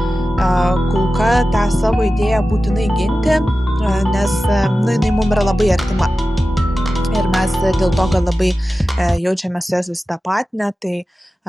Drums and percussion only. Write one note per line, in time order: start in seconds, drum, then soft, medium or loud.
5.02 kick loud
5.02 closed hi-hat medium
5.22 closed hi-hat medium
5.41 closed hi-hat medium
5.60 closed hi-hat medium
5.70 kick loud
5.80 clap loud
5.80 closed hi-hat medium
5.99 kick loud
5.99 closed hi-hat medium
6.19 closed hi-hat medium
6.37 kick medium
6.37 closed hi-hat medium
6.57 kick loud
6.57 closed hi-hat medium
6.77 closed hi-hat medium
6.86 clap medium
6.95 closed hi-hat medium
7.15 closed hi-hat medium
7.34 clap loud
7.34 closed hi-hat medium
7.54 closed hi-hat medium
7.73 closed hi-hat medium
7.92 kick loud
7.92 open hi-hat medium
8.12 kick loud
8.12 closed hi-hat medium
8.32 closed hi-hat medium
8.50 closed hi-hat medium
8.70 closed hi-hat medium
8.80 kick loud
8.89 clap loud
8.89 closed hi-hat medium
9.09 kick loud
9.09 closed hi-hat medium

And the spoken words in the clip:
kulka tą savo idėją būtinai ginti, nes na, jinai mums yra labai artima. Ir mes dėl to, kad labai jaučiame su jas susitapatinę, tai